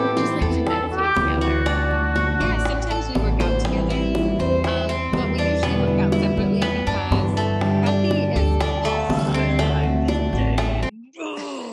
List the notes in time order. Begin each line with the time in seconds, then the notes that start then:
Already playing: A2 B3 C4 E4 G4 A4
0.16 E3 B3 C4 E4, high bongo
0.41 E2 B3 C4 E4 A4, high bongo
0.66 A4, muted steel-string acoustic guitar stroke, high bongo
0.92 G4, high bongo
1.16 D2 E3 B3 C4 E4, high bongo, low bongo
1.41 F#4
1.66 D3 A3 D4 F#4, high bongo
1.91 A3 D4 F#4, high bongo
2.16 D3 A3 D4 F#4, high bongo
2.40 A1 A3 D4 F#4 D5, high bongo
2.65 muted steel-string acoustic guitar stroke, high bongo
2.90 A4, high bongo
3.14 A1 D3 A3 D4 F#4, high bongo, low bongo
3.40 C5, high bongo
3.64 E3 G3 C4 E4, high bongo
3.89 G3 C4 E4, high bongo
4.14 E3 G3 C4 E4, high bongo
4.39 E2 G3 C4 E4 C5, high bongo
4.64 E4, muted steel-string acoustic guitar stroke, high bongo
4.89 C4, high bongo
5.13 E2 E3 G3 C4 E4, high bongo, low bongo
5.38 D4
5.62 B2 D3 G3 B3 E4, high bongo
5.87 D3 G3 B3 E4, high bongo
6.12 D3 G3 B3 E4, high bongo
6.37 E2 D3 G3 B3 E4, high bongo
6.62 B3, muted steel-string acoustic guitar stroke, high bongo
6.87 F#2 D4, high bongo
7.11 G2 D3 G3 B3 E4, high bongo, low bongo
7.37 A3
7.60 D3 G3 D4 G4, high bongo
7.85 G3 D4 G4, high bongo
8.10 D3 G3 D4 G4, high bongo
8.35 D2 G3 D4 G4 A4, high bongo
8.60 D4, muted steel-string acoustic guitar stroke, high bongo
8.85 A3, high bongo
9.09 D2 D3 G3 D4 G4, high bongo, low bongo
9.34 C4
9.59 D3 A3 C4 F#4, high bongo
9.83 A3 C4 F#4, high bongo
10.08 D3 A3 C4 D4 F#4, high bongo
10.33 A1 A3 C4 F#4, high bongo
10.58 A3, muted steel-string acoustic guitar stroke, high bongo
10.82 G1 C4, high bongo